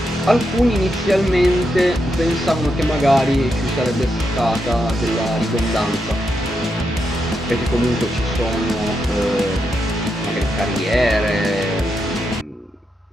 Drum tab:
CC |xxxxxxxx|xxxxxxxx|xxxxxxxx|xxxxxx--|
SD |--o---o-|--o---o-|--o---o-|--o---oo|
FT |--------|--------|--------|--------|
BD |---oo--o|o--oo--o|o--oo--o|o--oo---|

CC |xxxxxx--|xxxxxxxx|xxxxxxxx|xxxxxxxx|
SD |--o---o-|--o---o-|--o---o-|--o---o-|
FT |-------o|--------|--------|--------|
BD |o--oo---|o---o--o|o---o--o|o---o--o|

CC |xxxxxx--|
SD |--o---oo|
FT |--------|
BD |o---o---|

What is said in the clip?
Alcuni inizialmente pensavano che magari ci sarebbe stata della ridondanza, perché comunque ci sono eh, magari carriere, mm,